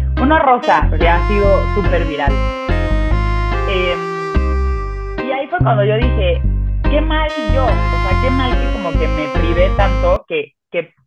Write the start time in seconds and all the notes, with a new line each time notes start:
Already playing: C2
0.17 D#4 G4 C5
0.40 muted clean electric guitar stroke
0.63 D#4
0.82 F1
1.01 G#1 F4 G#4 C5
1.44 F1
1.84 G1 C#4 F4 G#4 C5
2.06 muted clean electric guitar stroke
2.27 G#1 C4
2.69 F1 D#4 F4 G#4 C5
2.90 G1
3.10 G#1 F4
3.52 F4 G4 G#4 C5
3.73 muted clean electric guitar stroke
4.35 C2 D#4 G4 C5
4.77 G1
5.18 D#4 G4 C5
5.40 muted clean electric guitar stroke
5.60 C3
6.02 C2 D#4 G4 C5
6.44 G1
6.84 G1 D#4 G4 C5
7.07 muted clean electric guitar stroke
7.29 D#4
7.49 F1
7.68 G#1 F4 G#4 C5
8.11 F1
8.51 G1 C#4 F4 G#4 C5
8.73 muted clean electric guitar stroke
8.94 G#1 C4
9.35 F1 A#3 F4 G#4 C5
9.57 G1
9.78 G#1 C4